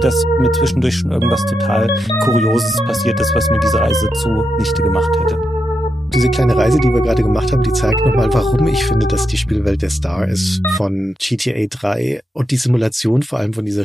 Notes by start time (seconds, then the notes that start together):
Already playing: A#4
0.02 D#2
0.70 F2
1.22 C#5
1.38 G2
1.89 C#5
2.06 A2 D#5
2.74 A#2 C#5
2.96 G2
3.19 D#2
3.40 D#2
3.90 C5
4.08 C#2 A#4
4.75 D#2
5.25 A4
5.43 D2
6.12 C2 F#4
6.78 A#1 F#4
7.45 A1
7.92 A4
8.12 G1 G4
8.80 A#1
9.48 D2
10.16 F#2
10.65 D#5